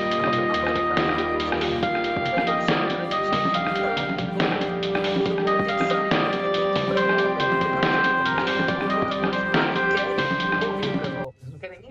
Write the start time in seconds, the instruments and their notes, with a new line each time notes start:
Already playing: sub bass D#1, synth drone D#3 A#3 F4, synth texture G3 G4, melodica D#5
0.11 closed hi-hat
0.24 cross-stick
0.33 closed hi-hat
0.54 sub bass D#2, closed hi-hat
0.67 cross-stick
0.76 kick, closed hi-hat
0.97 snare, closed hi-hat
1.09 cross-stick
1.18 closed hi-hat
1.40 closed hi-hat
1.52 cross-stick
1.61 open hi-hat
1.83 sub bass G1, synth drone D3 G3 G4, synth texture G3 G4, melodica F5, kick, closed hi-hat
1.95 cross-stick
2.04 closed hi-hat
2.16 kick
2.26 closed hi-hat
2.37 cross-stick, high conga
2.47 melodica D#5, closed hi-hat
2.68 melodica D5, snare, closed hi-hat
2.90 closed hi-hat, high conga
3.11 sub bass G1, melodica D#5, closed hi-hat
3.32 kick, open hi-hat, low conga
3.45 high conga
3.54 melodica F5, closed hi-hat
3.66 cross-stick
3.76 closed hi-hat
3.97 sub bass A#1, closed hi-hat, low conga
4.09 high conga
4.18 kick, closed hi-hat
4.40 snare, closed hi-hat
4.52 cross-stick
4.61 closed hi-hat, high conga
4.83 closed hi-hat
4.95 cross-stick
5.04 open hi-hat
5.16 high conga
5.25 sub bass F1, synth drone F3 C4, kick, closed hi-hat
5.38 cross-stick
5.47 melodica D#5, closed hi-hat
5.59 kick
5.68 melodica F5, closed hi-hat
5.80 cross-stick, high conga
5.90 melodica D#5, closed hi-hat
6.11 melodica D5, snare, closed hi-hat
6.33 closed hi-hat, high conga
6.54 sub bass F1, closed hi-hat
6.76 kick, open hi-hat, low conga
6.88 high conga
6.96 melodica C5, closed hi-hat
7.09 cross-stick
7.18 melodica D5, closed hi-hat
7.40 sub bass F1, melodica C5, closed hi-hat, low conga
7.52 high conga
7.61 kick, closed hi-hat
7.73 low conga
7.83 snare, closed hi-hat
7.95 cross-stick
8.04 closed hi-hat, high conga
8.25 sub bass G#1, melodica A#4, closed hi-hat
8.38 cross-stick
8.47 melodica C5, open hi-hat
8.59 high conga
8.68 sub bass G1, synth drone D3 G3, melodica D5, kick, closed hi-hat
8.81 cross-stick
8.89 melodica D#5, closed hi-hat
9.02 kick
9.11 melodica D5, closed hi-hat
9.23 cross-stick, high conga
9.32 melodica C5, closed hi-hat
9.53 melodica A#4, snare, closed hi-hat
9.75 melodica C5, closed hi-hat, high conga
9.96 sub bass G1, melodica D5, closed hi-hat
10.18 melodica C5, kick, open hi-hat, low conga
10.31 high conga
10.40 closed hi-hat
10.52 cross-stick
10.61 closed hi-hat
10.82 sub bass A#1, closed hi-hat, low conga
10.94 high conga
11.04 kick, closed hi-hat